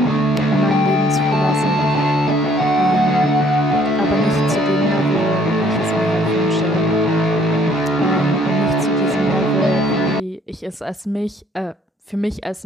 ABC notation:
X:1
M:4/4
L:1/16
Q:1/4=94
K:D
V:1 name="Lead electric guitar"
z4 g4 a4 a2 e2 | f8 e2 c2 d3 z | z16 | z12 e2 e2 |]
V:2 name="Distorted electric guitar"
[D,A,D]2 [D,A,D] [A,D] [D,A,D] [A,D]2 [A,D]2 [A,D] [D,A,D] [A,D] [D,A,D]2 [D,A,D] [A,D] | [D,A,D]2 [D,A,D] [A,D] [D,A,D] [A,D]2 [A,D]2 [A,D] [D,A,D] [A,D] [D,A,D]2 [D,A,D] [A,D] | [A,,E,A,]2 [A,,E,A,] [E,A,] [A,,E,A,] [E,A,]2 [E,A,]2 [E,A,] [A,,E,A,] [E,A,] [A,,E,A,]2 [A,,E,A,] [E,A,] | [D,A,D]2 [D,A,D] [A,D] [D,A,D] [A,D]2 [A,D]2 [A,D] [D,A,D] [A,D] [D,A,D]2 [D,A,D] [A,D] |]